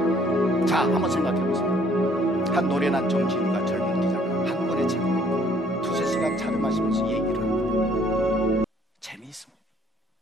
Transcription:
Already playing: F#3 B3 E4 G#4 C#5 D#5
4.97 F#1 A3
5.28 F#4
7.77 E5

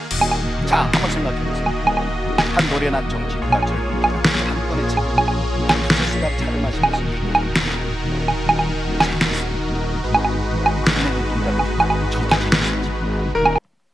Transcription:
0.11 D#1 D#3 A#3 F#4 D#5, crash
0.21 low woodblock
0.31 low woodblock
0.73 low woodblock
0.93 snare
1.66 low woodblock
1.87 low woodblock
1.97 low woodblock
2.38 snare, low woodblock
2.59 snare
3.42 A#1 F4 G#4 C#5
3.52 low woodblock
3.62 low woodblock
4.04 low woodblock
4.25 snare
4.97 low woodblock
5.18 low woodblock
5.28 low woodblock
5.69 snare, low woodblock
5.90 snare
6.73 D#1 D#3 D#4 F#4 A#4
6.83 low woodblock
6.93 low woodblock
7.35 low woodblock
7.56 snare
8.28 low woodblock
8.49 low woodblock
8.59 low woodblock
9.00 snare, low woodblock
9.21 snare
10.04 G#1 G#3 B4
10.14 low woodblock
10.25 low woodblock
10.66 low woodblock
10.87 snare
11.59 low woodblock
11.80 low woodblock
11.90 low woodblock
12.31 snare, low woodblock
12.52 snare
13.35 D#1 D#3 D#4 F#4 A#4
13.45 low woodblock

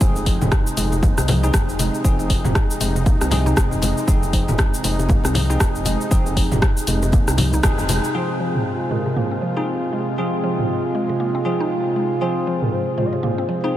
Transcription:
Already playing: G#3
0.01 F1 C3 F3 C4 D#4 G#4, kick, shaker
0.16 muted conga, shaker
0.26 F3, kick, open hi-hat, shaker
0.41 F1, mid tom, low conga, shaker
0.52 kick, cross-stick, shaker
0.67 shaker
0.77 F1 G#3, open hi-hat, high conga, shaker
0.92 C3, muted conga, shaker
1.03 A#3, kick, low conga, shaker
1.18 C2 C4, cross-stick, high conga, shaker
1.28 F3, open hi-hat, muted conga, high conga, low conga, shaker
1.43 C4 D#4 G#4, shaker
1.53 F1, kick, cross-stick, low conga, shaker
1.69 shaker
1.79 G#3, open hi-hat, muted conga, high conga, shaker
1.94 shaker
2.04 F1 F3 C4 D#4 G#4, kick, shaker
2.19 muted conga, shaker
2.30 F3, kick, open hi-hat, shaker
2.44 F1, mid tom, low conga, shaker
2.55 kick, cross-stick, shaker
2.70 shaker
2.80 F1 G#3, open hi-hat, high conga, shaker
2.96 C3, muted conga, shaker
3.06 A#3, kick, high conga, shaker
3.21 C2 C4, cross-stick, shaker
3.31 F3 C4 D#4 G#4, open hi-hat, muted conga, high conga, low conga, shaker
3.46 D#4, high conga, shaker
3.56 F1, kick, cross-stick, low conga, shaker
3.71 low conga, shaker
3.82 G#3, open hi-hat, muted conga, high conga, shaker
3.97 shaker
4.07 F1 F3 C4 D#4 G#4, kick, shaker
4.23 muted conga, shaker
4.33 F3, kick, open hi-hat, shaker
4.48 F1, mid tom, low conga, shaker
4.58 kick, cross-stick, muted conga, shaker
4.74 shaker
4.84 F1 G#3, open hi-hat, high conga, shaker
4.99 C3, muted conga, shaker
5.09 A#3, kick, low conga, shaker
5.24 C2 C4, cross-stick, high conga, shaker
5.34 F3, open hi-hat, muted conga, high conga, low conga, shaker
5.50 C4 D#4 G#4, shaker
5.60 F1, kick, cross-stick, low conga, shaker
5.75 shaker
5.85 G#3, open hi-hat, muted conga, high conga, shaker
6.01 shaker
6.11 F1 F3 C4 D#4 G#4, kick, shaker
6.26 muted conga, shaker
6.37 F3, kick, open hi-hat, shaker
6.51 F1, mid tom, low conga, shaker
6.62 kick, cross-stick, muted conga, shaker
6.77 shaker
6.87 F1 G#3, open hi-hat, high conga, shaker
7.02 C3, muted conga, shaker
7.12 A#3, kick, high conga, shaker
7.28 C2 C4, cross-stick, shaker
7.38 F3, open hi-hat, muted conga, high conga, low conga, shaker
7.53 D#4, high conga, shaker
7.63 F1 C4 D#4 G#4, kick, cross-stick, low conga, shaker
7.78 low conga, shaker
7.89 G#3, open hi-hat, muted conga, high conga, shaker
8.04 shaker
8.14 C3 F3 G#3 C4 F4 G#4 C5, shaker
8.40 F3, open hi-hat, shaker
8.55 mid tom, shaker
8.65 shaker
8.91 G#3 A#4, mid tom, open hi-hat, shaker
9.06 C3, shaker
9.16 A#3 C5, mid tom, shaker
9.31 C4
9.42 F3, open hi-hat, shaker
9.57 C4 D#4 F4 G#4
9.67 shaker
9.93 G#3, open hi-hat, shaker
10.08 shaker
10.18 F3 C4 F4 G#4, shaker
10.44 F3, open hi-hat, shaker
10.59 mid tom, shaker
10.69 shaker
10.94 G#3, open hi-hat, shaker
11.09 C3, shaker
11.20 A#3, shaker
11.35 C4
11.45 F3 C4 F4 G#4, open hi-hat, shaker
11.60 D#4, shaker
11.71 shaker
11.96 G#3, open hi-hat, shaker
12.11 shaker
12.21 F3 C4 F4 G#4 C5
12.47 F3, open hi-hat, shaker
12.62 A#4, mid tom, shaker
12.72 C5, shaker
12.97 G#3 C5, mid tom, open hi-hat, shaker
13.05 D#5
13.13 C3 C5, shaker
13.23 A#3, mid tom
13.38 C4
13.49 F3, open hi-hat, shaker
13.64 C4 D#4 F4 G#4

